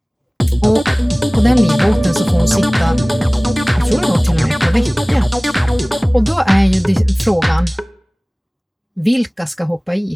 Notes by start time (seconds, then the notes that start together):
0.40 B2 A3 D5, kick, tambourine
0.52 B2, tambourine
0.63 B2, mid tom, open hi-hat
0.75 D4, tambourine
0.87 C3, kick, clap, tambourine
0.99 B3, tambourine
1.10 A2, mid tom, open hi-hat
1.22 D4, cross-stick, mid tom, tambourine
1.34 B2, kick, tambourine
1.45 B2, tambourine
1.57 B3, open hi-hat
1.69 D4, open hi-hat, tambourine
1.80 B2, kick, clap, tambourine
1.92 B3, mid tom, tambourine
2.04 A2, open hi-hat
2.16 D4, cross-stick, tambourine
2.27 B2, kick, tambourine
2.39 B2, tambourine
2.51 B2, mid tom, open hi-hat
2.63 D4, tambourine
2.74 C3, kick, clap, tambourine
2.86 B3, tambourine
2.98 A2, mid tom, open hi-hat
3.09 D4, cross-stick, mid tom, tambourine
3.21 B2, kick, tambourine
3.33 B2, open hi-hat, tambourine
3.45 B3, mid tom, open hi-hat
3.56 D4, tambourine
3.67 B2, kick, clap, tambourine
3.80 B3, tambourine
3.92 A2, open hi-hat
4.03 D4, cross-stick, tambourine
4.15 B2, kick, tambourine
4.26 B2, tambourine
4.38 B2, mid tom, open hi-hat
4.50 D4, tambourine
4.62 C3, kick, clap, tambourine
4.74 B3, tambourine
4.85 A2, mid tom, open hi-hat
4.97 D4, cross-stick, mid tom, tambourine
5.09 B2, kick, tambourine
5.21 B2, tambourine
5.32 B3, open hi-hat
5.44 D4, open hi-hat, tambourine
5.55 B2, kick, clap, tambourine
5.67 B3, mid tom, tambourine
5.79 A2, open hi-hat
5.91 D4, cross-stick, tambourine
6.03 kick
6.26 mid tom, open hi-hat
6.49 kick, clap
6.73 mid tom, open hi-hat
6.85 cross-stick, mid tom
6.96 kick
7.08 open hi-hat
7.20 mid tom, open hi-hat
7.43 kick, clap
7.67 open hi-hat
7.79 cross-stick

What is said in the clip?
Och på den livbåten så får hon sitta, jag tror det var till och med ett par veckor. Och då är ju frågan, vilka ska hoppa i?